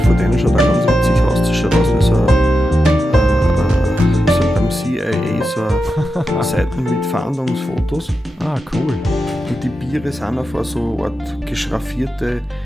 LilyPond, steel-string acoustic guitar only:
\new Staff \with { instrumentName = "Steel-string acoustic guitar" } { \time 4/4 \key g \minor \tempo 4 = 104 <bes, d f bes d' g'>8. <f bes d' g'>16 <bes, d f bes d' g'>8 <f bes d' g'>16 <f bes d' g'>8 <f bes d' g'>8. <bes, d f bes d' g'>16 <f bes d' g'>16 <f bes d' g'>16 <f bes d' g'>16 | <c g bes ees' g'>8. <bes ees' g'>16 <c g bes ees' g'>8 <g bes ees' g'>16 <bes ees' g'>16 <f c' ees' a'>16 <c' ees' a'>8 <c' ees' a'>16 <f c' ees' a'>16 <c' ees' a'>16 <f c' ees' a'>16 <c' ees' a'>16 | <g, d f bes d' g'>8 <g, d f>8 <g, d f bes d' g'>8 <g, d f>16 <g, d f>8 r16 <g, d f>8 <g, d f bes d' g'>8 <f c'>16 <f c'>16 | <f c' ees' a'>8 <f c'>8 <f c' ees' a'>8 <f c'>16 <f c'>8 r16 <f c'>8 <f c' ees' a'>8 <g, d f bes d' g'>8~ |
<g, d f bes d' g'>1 | }